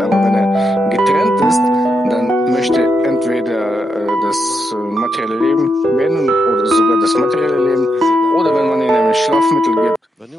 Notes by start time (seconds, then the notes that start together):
Already playing: B4
0.12 G3 G5
0.34 B4
0.55 E5
0.77 B4
0.98 G4 B5
1.21 B4
1.42 B3 A5
1.64 B4
1.85 D#5
2.07 B4
2.29 F#4 F#5
2.52 B4
2.69 E4 G4 B4
2.74 E5
4.08 B5
4.97 D6
5.40 E4
5.84 G4 B4
6.28 G4 B4 E6
6.71 E4 D#6
7.15 F#4 B4
7.58 F#4 B4
8.01 E4 B5
8.45 A4 D#5
8.89 A4 D#5 A5
9.33 E4 B5
9.77 A4 D#5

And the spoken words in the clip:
Aber wenn er getrennt ist, dann möchte entweder äh, das materielle Leben beenden oder sogar das materielle Leben oder wenn man ihm ein Schlafmittel gibt,